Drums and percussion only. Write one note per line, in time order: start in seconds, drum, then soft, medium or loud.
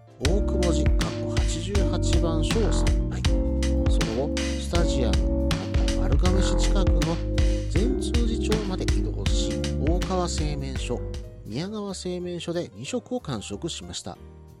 0.25 kick loud
0.25 closed hi-hat medium
0.63 closed hi-hat medium
0.86 kick medium
1.01 snare loud
1.01 closed hi-hat loud
1.37 kick medium
1.37 open hi-hat medium
1.75 kick medium
1.75 closed hi-hat medium
2.13 kick medium
2.13 closed hi-hat medium
2.51 snare loud
2.51 closed hi-hat medium
2.87 kick medium
2.87 closed hi-hat medium
3.25 kick loud
3.25 closed hi-hat medium
3.63 closed hi-hat medium
3.86 kick medium
4.01 snare loud
4.01 closed hi-hat loud
4.37 open hi-hat medium
4.75 kick medium
4.75 closed hi-hat medium
5.13 kick medium
5.13 closed hi-hat medium
5.51 snare loud
5.51 closed hi-hat medium
5.74 kick medium
5.74 snare soft
5.88 closed hi-hat medium
6.12 kick medium
6.25 kick loud
6.25 closed hi-hat medium
6.64 closed hi-hat medium
6.87 kick medium
7.02 snare loud
7.02 closed hi-hat loud
7.38 kick medium
7.38 open hi-hat soft
7.76 kick medium
7.76 closed hi-hat medium
8.14 kick medium
8.14 closed hi-hat medium
8.52 snare loud
8.52 closed hi-hat medium
8.88 kick medium
8.88 closed hi-hat medium
9.26 kick loud
9.26 closed hi-hat medium
9.51 closed hi-hat soft
9.64 closed hi-hat medium
9.87 kick medium
10.02 snare loud
10.02 closed hi-hat loud
10.38 kick medium
10.38 closed hi-hat medium
10.76 kick medium
10.76 closed hi-hat medium
11.14 kick medium
11.14 closed hi-hat medium
11.52 closed hi-hat medium
11.88 closed hi-hat medium
12.13 snare medium